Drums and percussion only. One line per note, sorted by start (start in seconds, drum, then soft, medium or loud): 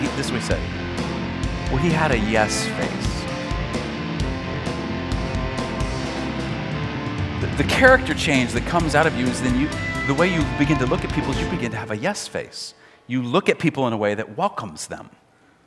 0.05 snare loud
0.05 crash medium
0.51 kick loud
0.51 crash medium
0.97 snare loud
0.97 crash medium
1.43 kick loud
1.43 crash medium
1.67 kick medium
1.90 snare loud
1.90 crash medium
2.13 kick loud
2.36 crash medium
2.82 snare loud
2.82 crash medium
3.05 kick loud
3.28 crash medium
3.41 snare soft
3.51 kick medium
3.73 snare loud
3.73 crash medium
4.20 kick loud
4.20 crash medium
4.66 snare loud
4.66 crash medium
5.12 kick loud
5.12 crash medium
5.25 snare soft
5.35 kick medium
5.58 snare loud
5.58 crash medium
5.80 kick loud
5.80 crash loud
6.04 snare medium
6.16 snare medium
6.39 snare medium
6.49 high tom medium
6.72 high tom medium
6.84 mid tom medium
7.06 mid tom medium
7.18 mid tom loud
7.41 mid tom loud
7.53 floor tom loud
7.65 floor tom loud
7.76 floor tom loud
7.88 kick loud
7.88 ride medium
8.11 ride medium
8.34 snare loud
8.34 ride medium
8.57 kick loud
8.57 ride medium
8.80 kick loud
8.80 ride loud
9.03 ride medium
9.26 snare loud
9.26 ride medium
9.49 kick loud
9.49 ride medium
9.72 ride loud
9.95 ride medium
10.18 snare loud
10.18 ride loud
10.41 kick loud
10.41 ride medium
10.64 kick medium
10.76 kick medium
10.87 kick medium
10.98 kick medium
11.10 kick medium
11.22 snare medium
11.32 kick loud
11.32 crash medium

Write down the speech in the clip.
He, this is what he said. Well, he had a yes face. The, the character change that comes out of you is then you, the way you begin to look at people is you begin to have a yes face. You look at people in a way that welcomes them.